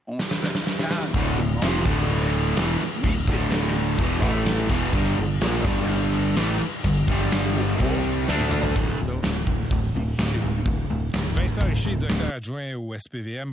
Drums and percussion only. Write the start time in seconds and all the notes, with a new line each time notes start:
0.19 snare
0.31 snare
0.44 snare
0.55 snare
0.67 snare
0.79 snare
0.91 snare
1.14 kick, crash
1.38 crash
1.61 snare, crash
1.85 kick, crash
2.09 crash
2.32 crash
2.57 snare, crash
2.81 snare, crash
3.03 kick, crash
3.27 kick, crash
3.51 snare, crash
3.75 crash
3.99 kick, crash
4.22 kick, crash
4.46 snare, crash
4.70 kick, snare, crash
4.93 kick, crash
5.16 crash
5.41 snare, crash
5.64 kick, crash
5.88 crash
6.13 crash
6.36 snare, crash
6.61 crash
6.84 kick, crash
7.08 kick, crash
7.32 snare, crash
7.56 crash
7.80 kick, crash
8.04 crash
8.28 snare
8.40 high tom
8.51 mid tom
8.63 floor tom
8.76 kick, open hi-hat
9.23 snare, open hi-hat
9.47 kick
9.71 kick, open hi-hat
10.18 snare, open hi-hat
10.66 kick, open hi-hat
11.13 snare, open hi-hat
11.37 kick
11.61 kick, open hi-hat
12.09 snare, open hi-hat